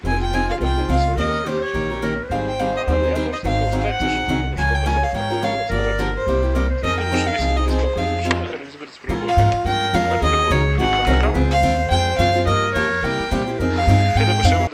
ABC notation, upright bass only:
X:1
M:4/4
L:1/8
Q:"Swing" 1/4=212
K:Fm
V:1 name="Upright bass" clef=bass
F,,,4 C,,2 D,,2 | E,,4 B,,,4 | A,,,4 E,,4 | A,,,4 B,,,2 C,,2 |
D,,4 A,,,4 | G,,,4 C,,4 | F,,4 C,,4 | F,,4 z4 |
B,,2 A,, z G,,2 F,,2 | E,,2 D,,2 A,,,2 C,,2 | D,,2 E,,2 F,,2 _G,,2 | G,,2 F,,2 C, z B,,2 |
F,,2 G,,2 A,,2 F,,2 |]